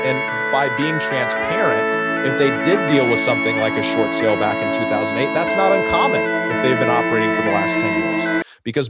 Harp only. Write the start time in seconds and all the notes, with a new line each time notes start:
Already playing: G2 D3 B3 D4
0.28 D4
1.38 A2
1.92 E3
2.44 C#4
2.95 E4
3.47 E3
3.97 E4
4.48 C#4
4.99 E4
5.49 A2
6.01 F3
6.52 A3
7.02 C4
7.52 F3
8.01 C4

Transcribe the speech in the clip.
And by being transparent, if they did deal with something like a short sale back in 2008, that's not uncommon if they've been operating for the last 10 years because